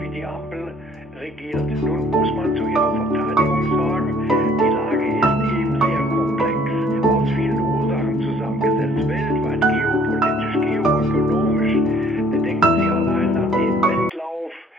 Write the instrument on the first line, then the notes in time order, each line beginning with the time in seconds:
felt piano
Already playing: D2 F#3 D4 E4 D5
1.53 D2
1.68 A3
1.82 D4 F#4
1.97 A2
2.13 A3 A4 A5
2.28 A2
2.44 D4 F#4
2.59 A3
2.75 D5 D6
2.92 A2
3.10 D4 F#4
3.24 A3
3.37 D2 C#5 C#6
3.53 A2
3.71 D4 F#4
3.84 A3
3.99 A2
4.14 A3
4.30 D4 F#4 B4 B5
4.44 A2
4.59 A4 A5
4.76 A3
4.91 D4 F#4
5.07 A2
5.23 C#2 E5 E6
5.37 A3
5.55 E4
5.69 C#3
5.81 A3 C#5 C#6
5.97 C#3
6.10 E4
6.25 A3
6.40 B4 B5
6.55 C#3
6.70 E4
6.87 A3
7.03 C#2 A4 A5
7.20 C#3
7.36 E4
7.50 A3
7.67 C#3
7.83 A3
7.99 E4
8.13 C#3
8.45 A3
8.61 E4 A4 A5
8.78 C#3
8.96 D2
9.13 A3
9.30 D4 F#4
9.45 A2
9.62 A3 F#5 F#6
9.78 A2
9.92 D4 F#4
10.07 A3
10.22 E5 E6
10.38 A2
10.54 D4 F#4
10.69 A3
10.85 D2 D5 D6
11.00 A2
11.14 D4 F#4
11.29 A3
11.42 A2
11.58 A3
11.74 D4 F#4
11.86 A2
12.17 A3
12.32 D4 F#4
12.48 A2
12.62 E2 E5 E6
12.77 G3
12.91 B3 E4
13.06 B2
13.22 G3
13.38 B2
13.53 B3 E4 B4 B5
13.68 G3
13.83 C#5 C#6
13.97 B2